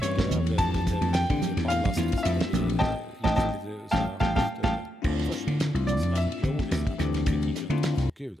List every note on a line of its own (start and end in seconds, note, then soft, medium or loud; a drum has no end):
0.02 0.32 G2 medium
0.02 0.54 E3 medium
0.02 0.54 A#3 medium
0.02 0.54 C4 medium
0.02 0.55 C#4 medium
0.02 0.54 G4 medium
0.02 0.43 C#5 medium
0.02 hi-hat pedal medium
0.02 ride medium
0.19 kick medium
0.19 snare medium
0.19 ride medium
0.19 high conga medium
0.30 0.53 E2 medium
0.30 hi-hat pedal medium
0.30 high conga medium
0.30 low conga medium
0.47 ride medium
0.57 0.94 F2 medium
0.57 1.23 E3 medium
0.57 1.23 A3 medium
0.57 1.23 C4 medium
0.57 1.23 D4 medium
0.57 1.23 G4 medium
0.57 1.16 A5 medium
0.57 kick medium
0.57 hi-hat pedal medium
0.57 ride medium
0.74 kick medium
0.74 snare soft
0.74 ride medium
0.87 kick medium
0.87 snare soft
0.87 hi-hat pedal medium
1.01 1.24 F2 medium
1.01 ride medium
1.01 high conga medium
1.13 1.71 G5 medium
1.13 snare loud
1.13 hi-hat pedal medium
1.13 ride medium
1.30 1.40 D3 medium
1.30 1.93 E3 medium
1.30 1.93 A3 medium
1.30 1.93 C4 medium
1.30 1.92 D4 medium
1.30 1.93 G4 medium
1.30 kick medium
1.30 ride medium
1.41 muted slap bass stroke soft
1.41 snare soft
1.41 hi-hat pedal medium
1.41 low conga medium
1.57 1.80 E2 medium
1.57 snare soft
1.57 ride medium
1.68 2.16 F5 medium
1.68 hi-hat pedal medium
1.68 ride medium
1.85 kick medium
1.85 ride medium
1.85 low conga medium
1.97 2.10 E2 medium
1.97 2.49 A3 medium
1.97 2.49 C4 medium
1.97 2.50 D4 medium
1.97 2.49 E4 medium
1.97 2.50 F4 medium
1.97 snare soft
1.97 hi-hat pedal medium
1.97 high conga medium
2.12 kick medium
2.12 ride medium
2.18 2.25 F5 medium
2.23 2.38 F2 medium
2.23 2.65 E5 medium
2.23 hi-hat pedal medium
2.23 ride medium
2.40 snare loud
2.40 ride medium
2.40 high conga medium
2.53 2.76 A#1 medium
2.53 2.82 E3 medium
2.53 2.81 A3 medium
2.53 2.81 C4 medium
2.53 2.82 D4 medium
2.53 2.83 G4 medium
2.53 hi-hat pedal medium
2.53 high conga medium
2.53 low conga medium
2.70 ride medium
2.79 2.93 A1 medium
2.79 2.92 A3 medium
2.79 2.92 C4 medium
2.79 2.92 D#4 medium
2.79 2.90 D#5 medium
2.79 2.90 G5 medium
2.79 2.90 A5 medium
2.79 kick medium
2.79 snare medium
2.79 high conga medium
3.24 3.34 A1 medium
3.24 3.34 A3 medium
3.24 3.34 C4 medium
3.24 3.34 D#4 medium
3.24 3.32 D#5 medium
3.24 3.33 G5 medium
3.24 3.32 A5 medium
3.24 kick medium
3.24 snare medium
3.24 high conga medium
3.36 3.49 A1 medium
3.36 3.48 A3 medium
3.36 3.48 C4 medium
3.36 3.48 D#4 medium
3.36 3.46 D#5 medium
3.36 3.47 G5 medium
3.36 3.47 A5 medium
3.36 kick medium
3.36 snare medium
3.36 high conga medium
3.91 4.05 A1 medium
3.91 4.04 G3 medium
3.91 4.04 A3 medium
3.91 4.04 C#4 medium
3.91 4.02 F5 medium
3.91 4.02 G5 medium
3.91 4.02 A5 medium
3.91 kick medium
3.91 snare medium
3.91 high conga medium
4.20 4.32 A1 medium
4.20 4.31 G3 medium
4.20 4.31 A3 loud
4.20 4.31 C#4 medium
4.20 4.30 F5 loud
4.20 4.31 G5 loud
4.20 4.30 A5 medium
4.20 kick medium
4.20 snare medium
4.20 high conga medium
4.35 4.46 A1 medium
4.35 4.44 G3 medium
4.35 4.44 A3 medium
4.35 4.44 C#4 medium
4.35 4.44 F5 medium
4.35 4.44 G5 loud
4.35 4.44 A5 medium
4.35 kick medium
4.35 snare medium
4.35 high conga medium
4.63 4.73 A1 medium
4.63 4.72 G3 medium
4.63 4.72 A3 medium
4.63 4.72 C#4 medium
4.63 4.72 F5 medium
4.63 4.72 G5 medium
4.63 4.72 A5 medium
4.63 kick medium
4.63 snare medium
4.63 high conga medium
5.02 5.27 D2 loud
5.02 5.68 A3 medium
5.02 5.68 C4 medium
5.02 5.68 D4 medium
5.02 5.68 E4 medium
5.02 5.68 F4 medium
5.02 kick loud
5.02 crash medium
5.19 snare soft
5.19 ride medium
5.31 snare soft
5.31 hi-hat pedal medium
5.47 5.70 D3 medium
5.47 ride medium
5.47 high conga medium
5.60 snare loud
5.60 hi-hat pedal medium
5.60 ride medium
5.74 6.02 C2 medium
5.74 6.38 A3 medium
5.74 6.38 C4 medium
5.74 6.38 D4 medium
5.74 6.38 E4 medium
5.74 6.38 F4 medium
5.74 ride medium
5.87 6.15 D5 medium
5.87 hi-hat pedal medium
5.87 high conga medium
5.87 low conga medium
6.02 6.25 F2 medium
6.02 ride medium
6.15 6.96 E5 medium
6.15 hi-hat pedal medium
6.15 ride medium
6.32 ride medium
6.42 6.56 D3 medium
6.42 6.95 E3 medium
6.42 6.95 A3 medium
6.42 6.95 C4 medium
6.42 6.95 D4 medium
6.42 6.95 G4 medium
6.42 kick medium
6.42 hi-hat pedal medium
6.59 kick medium
6.59 snare soft
6.59 ride soft
6.59 high conga medium
6.71 6.84 D2 medium
6.71 snare medium
6.71 hi-hat pedal medium
6.71 ride medium
6.87 kick medium
6.87 ride medium
6.98 7.22 D2 medium
6.98 7.63 E3 medium
6.98 7.64 A3 medium
6.98 7.64 C4 medium
6.98 7.64 D4 medium
6.98 7.64 G4 medium
6.98 snare soft
6.98 hi-hat pedal medium
6.98 low conga medium
7.14 snare soft
7.14 ride medium
7.14 high conga medium
7.26 7.50 D2 loud
7.26 kick loud
7.26 hi-hat pedal medium
7.26 ride medium
7.43 ride medium
7.55 snare soft
7.55 hi-hat pedal medium
7.70 7.93 D3 medium
7.70 8.10 A3 medium
7.70 8.10 C4 medium
7.70 8.10 D4 medium
7.70 8.10 E4 medium
7.70 8.10 F4 loud
7.70 ride medium
7.70 high conga medium
7.83 snare medium
7.83 hi-hat pedal medium
7.83 ride medium
7.97 8.10 C2 medium
7.97 snare soft
7.97 ride medium